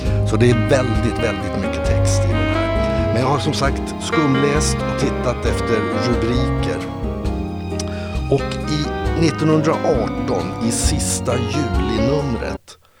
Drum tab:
HH |xxxxxxxx|xxxxxxxx|xxxxxxxx|xxxxxxxx|
SD |r---r---|r--r--r-|r---r---|r--r--r-|
BD |o---o---|o---o---|o---o---|o--oo--o|

HH |xxxxxxxx|xxxxxxxx|xxxxxxxx|
SD |r---r---|r--r--r-|r---r---|
BD |o---o---|o---o---|o---o---|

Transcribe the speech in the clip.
Så det är väldigt, väldigt mycket text i den här. Men jag har som sagt skumläst och tittat efter rubriker och i 1918 i sista julinumret